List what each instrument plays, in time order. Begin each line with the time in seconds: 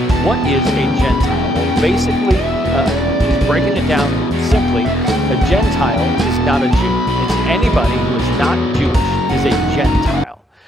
0.09 picked electric bass E1, overdriven electric guitar E2 B2, lead electric guitar A5, kick, open hi-hat
0.43 picked electric bass E1, overdriven electric guitar E2 B2, lead electric guitar G5, open hi-hat
0.65 picked electric bass D2, overdriven electric guitar E2 C#3, snare, open hi-hat
0.99 picked electric bass E1, overdriven electric guitar E2 C#3, lead electric guitar B5, kick, open hi-hat
1.10 kick
1.20 picked electric bass E1, overdriven electric guitar E2 C#3, lead electric guitar G5, kick, open hi-hat
1.55 overdriven electric guitar E2 C#3, picked electric bass E2, open hi-hat
1.76 picked electric bass E1, overdriven electric guitar E2 B2, snare, open hi-hat
2.10 overdriven electric guitar E2 B2, open hi-hat
2.31 picked electric bass E1, overdriven electric guitar E2 B2, kick, open hi-hat
2.35 lead electric guitar E5
2.64 picked electric bass E1, overdriven electric guitar E2 B2, open hi-hat
2.85 picked electric bass E1, overdriven electric guitar E2 C#3, snare, open hi-hat
2.89 lead electric guitar D5
3.20 picked electric bass A1, overdriven electric guitar E2 C#3, kick, open hi-hat
3.31 kick
3.41 picked electric bass B1, overdriven electric guitar E2 C#3, kick, open hi-hat
3.76 picked electric bass E1, overdriven electric guitar E2 C#3, open hi-hat
3.89 snare
3.97 picked electric bass A1, overdriven electric guitar E2 B2, snare, open hi-hat
4.31 picked electric bass E2, overdriven electric guitar E2 B2, open hi-hat
4.50 picked electric bass E1, overdriven electric guitar E2 B2, tonewheel organ D4 E4 G4, lead electric guitar G5, kick, open hi-hat
4.85 picked electric bass E1, overdriven electric guitar E2 B2, lead electric guitar E5, open hi-hat
5.05 picked electric bass D2, overdriven electric guitar E2 C#3, lead electric guitar G5, snare, open hi-hat
5.41 picked electric bass E1, overdriven electric guitar E2 C#3, lead electric guitar F#5, kick, open hi-hat
5.52 kick
5.60 picked electric bass E1, overdriven electric guitar E2, lead electric guitar A5, kick, open hi-hat
5.64 overdriven electric guitar C#3
5.94 picked electric bass E2, overdriven electric guitar E2, lead electric guitar G5, open hi-hat
5.98 overdriven electric guitar C#3
6.16 picked electric bass E1, overdriven electric guitar E2 B2, lead electric guitar A5, snare, open hi-hat
6.52 overdriven electric guitar E2 B2, open hi-hat
6.62 lead electric guitar G5
6.71 picked electric bass B1, overdriven electric guitar B2 F#3, tonewheel organ D4 A4 C#5, lead electric guitar B5, kick, open hi-hat
7.07 picked electric bass B1, overdriven electric guitar B2 F#3, open hi-hat
7.28 picked electric bass B1, overdriven electric guitar B2 G#3, snare, open hi-hat
7.63 picked electric bass E2, overdriven electric guitar B2 G#3, kick, open hi-hat
7.73 kick
7.84 picked electric bass F#1, overdriven electric guitar B2 G#3, kick, open hi-hat
8.19 picked electric bass B1, overdriven electric guitar B2 G#3, open hi-hat
8.31 snare
8.39 picked electric bass E2, overdriven electric guitar B2 F#3, snare
8.74 picked electric bass F1, overdriven electric guitar B2 F#3, mid tom
8.85 floor tom
8.94 picked electric bass F#1, overdriven electric guitar F#2 C#3, tonewheel organ F4 B4 D5, lead electric guitar A#5, kick, open hi-hat
9.12 tonewheel organ E4 A#4 C#5, snare
9.29 picked electric bass F#1, overdriven electric guitar F#2 C#3, lead electric guitar F#5, open hi-hat
9.50 picked electric bass E1, overdriven electric guitar F#2 D#3, snare, open hi-hat
9.84 picked electric bass F#1, overdriven electric guitar F#2 D#3, lead electric guitar A#5, kick, open hi-hat
9.95 kick
10.05 picked electric bass F#1, overdriven electric guitar F#2 D#3, lead electric guitar F#5, kick, open hi-hat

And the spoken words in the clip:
What is a Gentile? Well, basically, uh, just breaking it down simply, a Gentile is not a Jew. It's anybody who is not Jewish is a Gentile.